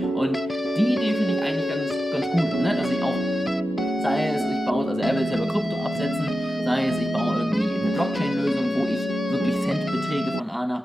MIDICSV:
0, 0, Header, 1, 3, 480
1, 0, Start_track
1, 0, Tempo, 625000
1, 22, Time_signature, 4, 2, 24, 8
1, 7988, End_track
2, 0, Start_track
2, 0, Title_t, "Lead electric guitar"
2, 0, Program_c, 0, 29
2, 267, Note_on_c, 0, 76, 90
2, 305, Note_off_c, 0, 76, 0
2, 387, Note_on_c, 0, 74, 96
2, 745, Note_off_c, 0, 74, 0
2, 748, Note_on_c, 0, 73, 92
2, 1465, Note_off_c, 0, 73, 0
2, 1468, Note_on_c, 0, 74, 99
2, 1706, Note_on_c, 0, 78, 100
2, 1712, Note_off_c, 0, 74, 0
2, 1824, Note_on_c, 0, 76, 99
2, 1828, Note_off_c, 0, 78, 0
2, 2183, Note_off_c, 0, 76, 0
2, 2186, Note_on_c, 0, 73, 95
2, 2663, Note_off_c, 0, 73, 0
2, 2666, Note_on_c, 0, 76, 87
2, 2730, Note_off_c, 0, 76, 0
2, 2905, Note_on_c, 0, 78, 89
2, 3592, Note_off_c, 0, 78, 0
2, 3864, Note_on_c, 0, 76, 87
2, 4094, Note_off_c, 0, 76, 0
2, 4103, Note_on_c, 0, 76, 90
2, 4822, Note_off_c, 0, 76, 0
2, 4825, Note_on_c, 0, 75, 85
2, 5781, Note_off_c, 0, 75, 0
2, 5784, Note_on_c, 0, 73, 94
2, 6264, Note_on_c, 0, 71, 85
2, 6277, Note_off_c, 0, 73, 0
2, 6506, Note_on_c, 0, 73, 87
2, 6510, Note_off_c, 0, 71, 0
2, 7460, Note_off_c, 0, 73, 0
2, 7463, Note_on_c, 0, 75, 90
2, 7583, Note_off_c, 0, 75, 0
2, 7583, Note_on_c, 0, 76, 89
2, 7988, Note_off_c, 0, 76, 0
2, 7988, End_track
3, 0, Start_track
3, 0, Title_t, "FM electric piano"
3, 0, Program_c, 1, 5
3, 0, Control_c, 1, 64, 127
3, 16, Note_on_c, 1, 61, 122
3, 21, Note_on_c, 1, 66, 103
3, 26, Note_on_c, 1, 69, 127
3, 32, Control_c, 1, 64, 0
3, 161, Control_c, 1, 64, 127
3, 201, Note_off_c, 1, 61, 0
3, 203, Note_off_c, 1, 66, 0
3, 206, Note_off_c, 1, 69, 0
3, 258, Note_on_c, 1, 61, 78
3, 262, Note_on_c, 1, 66, 72
3, 267, Note_on_c, 1, 69, 84
3, 442, Note_off_c, 1, 61, 0
3, 444, Note_off_c, 1, 66, 0
3, 446, Note_off_c, 1, 69, 0
3, 497, Note_on_c, 1, 61, 79
3, 501, Note_on_c, 1, 66, 71
3, 506, Note_on_c, 1, 69, 88
3, 681, Note_off_c, 1, 61, 0
3, 683, Note_off_c, 1, 66, 0
3, 685, Note_off_c, 1, 69, 0
3, 736, Note_on_c, 1, 61, 76
3, 741, Note_on_c, 1, 66, 71
3, 746, Note_on_c, 1, 69, 92
3, 921, Note_off_c, 1, 61, 0
3, 923, Note_off_c, 1, 66, 0
3, 926, Note_off_c, 1, 69, 0
3, 977, Note_on_c, 1, 61, 100
3, 982, Note_on_c, 1, 66, 90
3, 987, Note_on_c, 1, 68, 107
3, 1161, Note_off_c, 1, 61, 0
3, 1164, Note_off_c, 1, 66, 0
3, 1166, Note_off_c, 1, 68, 0
3, 1217, Note_on_c, 1, 61, 79
3, 1222, Note_on_c, 1, 66, 69
3, 1227, Note_on_c, 1, 69, 86
3, 1401, Note_off_c, 1, 61, 0
3, 1404, Note_off_c, 1, 66, 0
3, 1406, Note_off_c, 1, 69, 0
3, 1457, Note_on_c, 1, 61, 74
3, 1462, Note_on_c, 1, 66, 70
3, 1466, Note_on_c, 1, 69, 79
3, 1641, Note_off_c, 1, 61, 0
3, 1644, Note_off_c, 1, 66, 0
3, 1646, Note_off_c, 1, 69, 0
3, 1696, Note_on_c, 1, 61, 77
3, 1701, Note_on_c, 1, 66, 74
3, 1706, Note_on_c, 1, 69, 85
3, 1881, Note_off_c, 1, 61, 0
3, 1883, Note_off_c, 1, 66, 0
3, 1886, Note_off_c, 1, 69, 0
3, 1936, Note_on_c, 1, 54, 90
3, 1939, Note_on_c, 1, 59, 92
3, 1941, Note_on_c, 1, 61, 90
3, 1942, Note_on_c, 1, 64, 87
3, 1944, Note_on_c, 1, 68, 89
3, 1946, Note_on_c, 1, 73, 98
3, 1952, Control_c, 1, 64, 0
3, 2101, Control_c, 1, 64, 127
3, 2121, Note_off_c, 1, 54, 0
3, 2122, Note_off_c, 1, 59, 0
3, 2123, Note_off_c, 1, 61, 0
3, 2124, Note_off_c, 1, 64, 0
3, 2125, Note_off_c, 1, 68, 0
3, 2126, Note_off_c, 1, 73, 0
3, 2177, Note_on_c, 1, 54, 74
3, 2178, Note_on_c, 1, 59, 72
3, 2180, Note_on_c, 1, 61, 70
3, 2182, Note_on_c, 1, 64, 66
3, 2184, Note_on_c, 1, 68, 73
3, 2186, Note_on_c, 1, 73, 83
3, 2361, Note_off_c, 1, 54, 0
3, 2361, Note_off_c, 1, 59, 0
3, 2362, Note_off_c, 1, 61, 0
3, 2363, Note_off_c, 1, 64, 0
3, 2364, Note_off_c, 1, 68, 0
3, 2365, Note_off_c, 1, 73, 0
3, 2418, Note_on_c, 1, 54, 76
3, 2420, Note_on_c, 1, 59, 71
3, 2421, Note_on_c, 1, 61, 69
3, 2423, Note_on_c, 1, 64, 69
3, 2426, Note_on_c, 1, 68, 71
3, 2427, Note_on_c, 1, 73, 82
3, 2601, Note_off_c, 1, 54, 0
3, 2603, Note_off_c, 1, 59, 0
3, 2603, Note_off_c, 1, 61, 0
3, 2604, Note_off_c, 1, 64, 0
3, 2605, Note_off_c, 1, 68, 0
3, 2606, Note_off_c, 1, 73, 0
3, 2657, Note_on_c, 1, 54, 76
3, 2659, Note_on_c, 1, 59, 72
3, 2661, Note_on_c, 1, 61, 71
3, 2663, Note_on_c, 1, 64, 71
3, 2665, Note_on_c, 1, 68, 72
3, 2666, Note_on_c, 1, 71, 87
3, 2841, Note_off_c, 1, 54, 0
3, 2842, Note_off_c, 1, 59, 0
3, 2843, Note_off_c, 1, 61, 0
3, 2844, Note_off_c, 1, 64, 0
3, 2845, Note_off_c, 1, 68, 0
3, 2846, Note_off_c, 1, 71, 0
3, 2896, Note_on_c, 1, 57, 91
3, 2899, Note_on_c, 1, 61, 85
3, 2901, Note_on_c, 1, 66, 88
3, 2903, Note_on_c, 1, 68, 83
3, 2905, Note_on_c, 1, 73, 102
3, 2911, Control_c, 1, 64, 0
3, 3027, Control_c, 1, 64, 127
3, 3081, Note_off_c, 1, 57, 0
3, 3082, Note_off_c, 1, 61, 0
3, 3083, Note_off_c, 1, 66, 0
3, 3084, Note_off_c, 1, 68, 0
3, 3085, Note_off_c, 1, 73, 0
3, 3137, Note_on_c, 1, 57, 76
3, 3139, Note_on_c, 1, 61, 69
3, 3142, Note_on_c, 1, 66, 66
3, 3144, Note_on_c, 1, 68, 68
3, 3146, Note_on_c, 1, 73, 86
3, 3321, Note_off_c, 1, 57, 0
3, 3322, Note_off_c, 1, 61, 0
3, 3324, Note_off_c, 1, 66, 0
3, 3324, Note_off_c, 1, 68, 0
3, 3326, Note_off_c, 1, 73, 0
3, 3376, Note_on_c, 1, 57, 72
3, 3378, Note_on_c, 1, 61, 67
3, 3381, Note_on_c, 1, 66, 67
3, 3383, Note_on_c, 1, 68, 68
3, 3385, Note_on_c, 1, 76, 84
3, 3561, Note_off_c, 1, 57, 0
3, 3562, Note_off_c, 1, 61, 0
3, 3563, Note_off_c, 1, 66, 0
3, 3564, Note_off_c, 1, 68, 0
3, 3565, Note_off_c, 1, 76, 0
3, 3615, Note_on_c, 1, 57, 85
3, 3618, Note_on_c, 1, 61, 81
3, 3620, Note_on_c, 1, 66, 79
3, 3622, Note_on_c, 1, 68, 81
3, 3624, Note_on_c, 1, 73, 99
3, 3800, Note_off_c, 1, 57, 0
3, 3801, Note_off_c, 1, 61, 0
3, 3802, Note_off_c, 1, 66, 0
3, 3804, Note_off_c, 1, 68, 0
3, 3805, Note_off_c, 1, 73, 0
3, 3854, Note_on_c, 1, 52, 85
3, 3858, Note_on_c, 1, 56, 80
3, 3860, Note_on_c, 1, 59, 73
3, 3864, Note_on_c, 1, 68, 93
3, 3871, Control_c, 1, 64, 0
3, 4024, Control_c, 1, 64, 127
3, 4040, Note_off_c, 1, 52, 0
3, 4042, Note_off_c, 1, 56, 0
3, 4043, Note_off_c, 1, 59, 0
3, 4045, Note_off_c, 1, 68, 0
3, 4094, Note_on_c, 1, 52, 90
3, 4098, Note_on_c, 1, 56, 83
3, 4100, Note_on_c, 1, 59, 83
3, 4104, Note_on_c, 1, 68, 101
3, 4280, Note_off_c, 1, 52, 0
3, 4281, Note_off_c, 1, 56, 0
3, 4283, Note_off_c, 1, 59, 0
3, 4284, Note_off_c, 1, 68, 0
3, 4335, Note_on_c, 1, 52, 72
3, 4338, Note_on_c, 1, 56, 64
3, 4341, Note_on_c, 1, 59, 66
3, 4345, Note_on_c, 1, 68, 77
3, 4520, Note_off_c, 1, 52, 0
3, 4521, Note_off_c, 1, 56, 0
3, 4523, Note_off_c, 1, 59, 0
3, 4525, Note_off_c, 1, 68, 0
3, 4575, Note_on_c, 1, 52, 73
3, 4578, Note_on_c, 1, 56, 64
3, 4581, Note_on_c, 1, 59, 69
3, 4584, Note_on_c, 1, 61, 81
3, 4760, Note_off_c, 1, 52, 0
3, 4762, Note_off_c, 1, 56, 0
3, 4763, Note_off_c, 1, 59, 0
3, 4764, Note_off_c, 1, 61, 0
3, 4813, Note_on_c, 1, 52, 65
3, 4816, Note_on_c, 1, 56, 60
3, 4819, Note_on_c, 1, 59, 65
3, 4822, Note_on_c, 1, 68, 77
3, 4999, Note_off_c, 1, 52, 0
3, 5000, Note_off_c, 1, 56, 0
3, 5002, Note_off_c, 1, 59, 0
3, 5004, Note_off_c, 1, 68, 0
3, 5055, Note_on_c, 1, 52, 70
3, 5058, Note_on_c, 1, 56, 65
3, 5061, Note_on_c, 1, 59, 66
3, 5064, Note_on_c, 1, 68, 74
3, 5240, Note_off_c, 1, 52, 0
3, 5242, Note_off_c, 1, 56, 0
3, 5243, Note_off_c, 1, 59, 0
3, 5244, Note_off_c, 1, 68, 0
3, 5295, Note_on_c, 1, 52, 88
3, 5297, Note_on_c, 1, 56, 80
3, 5301, Note_on_c, 1, 59, 86
3, 5304, Note_on_c, 1, 68, 91
3, 5480, Note_off_c, 1, 52, 0
3, 5481, Note_off_c, 1, 56, 0
3, 5483, Note_off_c, 1, 59, 0
3, 5484, Note_off_c, 1, 68, 0
3, 5536, Note_on_c, 1, 52, 85
3, 5538, Note_on_c, 1, 56, 76
3, 5541, Note_on_c, 1, 59, 76
3, 5545, Note_on_c, 1, 68, 91
3, 5721, Note_off_c, 1, 52, 0
3, 5722, Note_off_c, 1, 56, 0
3, 5723, Note_off_c, 1, 59, 0
3, 5725, Note_off_c, 1, 68, 0
3, 5774, Note_on_c, 1, 54, 82
3, 5778, Note_on_c, 1, 57, 78
3, 5781, Note_on_c, 1, 61, 81
3, 5784, Note_on_c, 1, 68, 99
3, 5793, Control_c, 1, 64, 0
3, 5915, Control_c, 1, 64, 127
3, 5960, Note_off_c, 1, 54, 0
3, 5962, Note_off_c, 1, 57, 0
3, 5963, Note_off_c, 1, 61, 0
3, 5964, Note_off_c, 1, 68, 0
3, 6016, Note_on_c, 1, 54, 93
3, 6018, Note_on_c, 1, 57, 79
3, 6022, Note_on_c, 1, 61, 85
3, 6024, Note_on_c, 1, 68, 101
3, 6200, Note_off_c, 1, 54, 0
3, 6202, Note_off_c, 1, 57, 0
3, 6203, Note_off_c, 1, 61, 0
3, 6205, Note_off_c, 1, 68, 0
3, 6254, Note_on_c, 1, 54, 73
3, 6258, Note_on_c, 1, 57, 66
3, 6262, Note_on_c, 1, 61, 66
3, 6264, Note_on_c, 1, 68, 82
3, 6440, Note_off_c, 1, 54, 0
3, 6441, Note_off_c, 1, 57, 0
3, 6443, Note_off_c, 1, 61, 0
3, 6445, Note_off_c, 1, 68, 0
3, 6496, Note_on_c, 1, 54, 71
3, 6499, Note_on_c, 1, 57, 66
3, 6502, Note_on_c, 1, 61, 70
3, 6505, Note_on_c, 1, 68, 81
3, 6680, Note_off_c, 1, 54, 0
3, 6682, Note_off_c, 1, 57, 0
3, 6683, Note_off_c, 1, 61, 0
3, 6685, Note_off_c, 1, 68, 0
3, 6736, Note_on_c, 1, 54, 70
3, 6739, Note_on_c, 1, 57, 62
3, 6742, Note_on_c, 1, 61, 64
3, 6745, Note_on_c, 1, 68, 78
3, 6920, Note_off_c, 1, 54, 0
3, 6922, Note_off_c, 1, 57, 0
3, 6924, Note_off_c, 1, 61, 0
3, 6925, Note_off_c, 1, 68, 0
3, 6975, Note_on_c, 1, 54, 73
3, 6978, Note_on_c, 1, 57, 66
3, 6981, Note_on_c, 1, 61, 66
3, 6984, Note_on_c, 1, 68, 76
3, 7160, Note_off_c, 1, 54, 0
3, 7161, Note_off_c, 1, 57, 0
3, 7163, Note_off_c, 1, 61, 0
3, 7165, Note_off_c, 1, 68, 0
3, 7215, Note_on_c, 1, 54, 105
3, 7218, Note_on_c, 1, 57, 97
3, 7221, Note_on_c, 1, 61, 94
3, 7224, Note_on_c, 1, 68, 113
3, 7400, Note_off_c, 1, 54, 0
3, 7402, Note_off_c, 1, 57, 0
3, 7403, Note_off_c, 1, 61, 0
3, 7404, Note_off_c, 1, 68, 0
3, 7456, Note_on_c, 1, 54, 76
3, 7459, Note_on_c, 1, 59, 71
3, 7462, Note_on_c, 1, 51, 67
3, 7465, Note_on_c, 1, 68, 84
3, 7473, Control_c, 1, 64, 0
3, 7608, Control_c, 1, 64, 127
3, 7843, Note_off_c, 1, 54, 0
3, 7844, Note_off_c, 1, 59, 0
3, 7846, Note_off_c, 1, 51, 0
3, 7848, Note_off_c, 1, 68, 0
3, 7935, Note_on_c, 1, 54, 97
3, 7937, Note_on_c, 1, 59, 83
3, 7940, Note_on_c, 1, 63, 87
3, 7943, Note_on_c, 1, 68, 100
3, 7988, Note_off_c, 1, 54, 0
3, 7988, Note_off_c, 1, 59, 0
3, 7988, Note_off_c, 1, 63, 0
3, 7988, Note_off_c, 1, 68, 0
3, 7988, End_track
0, 0, End_of_file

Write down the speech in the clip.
Und die Idee finde ich eigentlich ganz, ganz gut, ne? dass ich auch Sei es, ich baue, also er will es ja über Krypto absetzen, sei es, ich baue irgendwie eben eine Blockchain-Lösung, wo ich wirklich Centbeträge von A nach